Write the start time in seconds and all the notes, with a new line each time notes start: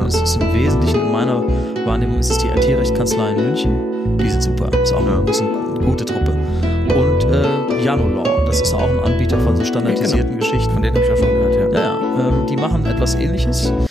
Already playing: B3 E4 F#4 A4 D5
0.00 E1
0.14 A4
0.39 E1 E4
0.65 B3 E4 F#4 A4 D5
0.80 E2
0.87 A4
0.94 G#4
1.18 A3 C#4 E4 F#4
1.23 B4
1.48 B1
1.76 F#4
1.88 A1
2.15 B1
2.30 A4
2.53 B1 A3 C#4 E4 F#4 B4
2.59 B4
2.97 F#1
3.11 A4
3.35 A3 C#4 E4 F#4 B4
3.64 B1
4.05 A1
4.19 F#4
4.32 B1
4.72 B1 B4
4.98 A3 C#4 E4 F#4 B4
5.13 F#1
5.27 A4
5.50 B3 E4 F#4 A4
5.55 D5
5.80 E1
6.09 F#4
6.21 D2
6.47 E1
6.63 E4
6.85 E1 B3 E4 F#4 A4
6.90 B4 D5
7.29 E2
7.44 A4
7.67 B3 E4 F#4 A4 D5
7.96 E1
8.25 C#5
8.37 D2
8.52 B4
8.64 E1
8.79 B4
9.04 E1 E4
9.30 B3 E4 F#4 A4 D5
9.45 E2
9.60 F#4
9.83 A3 C#4 E4 F#4
9.88 B4
10.13 B1
10.41 A4
10.54 A1
10.81 B1
10.95 B4
11.18 B1 A3 C#4 E4 F#4
11.22 B4
11.62 F#1
11.77 A4
12.01 A3 C#4 E4 F#4 B4
12.29 B1
12.58 F#4
12.70 A1
12.85 E4
12.97 B1
13.37 B1
13.62 A3 C#4 E4 F#4 B4
13.78 B1